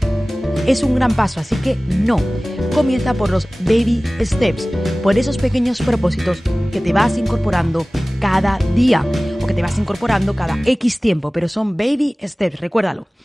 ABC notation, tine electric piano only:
X:1
M:4/4
L:1/16
Q:"Swing 16ths" 1/4=112
K:Aphr
V:1 name="Tine electric piano"
[A,EFd] z [A,EFc] [A,EFd]4- [A,EFd] z8 | [G,D^F=B] z [G,DF^c] [G,DFB]4- [G,DFB] z8 | [G,D^F^c] z [G,DFA] [G,DF=B]4- [G,DFB] z8 | [A,EFc] z [A,EFG] [A,EFd]4- [A,EFd] z8 |
[A,EFc] z [A,EFc] [A,EFd]4- [A,EFd] z8 |]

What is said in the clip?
Es un gran paso, así que no. Comienza por los baby steps, por esos pequeños propósitos que te vas incorporando cada día o que te vas incorporando cada X tiempo, pero son baby steps, recuérdalo.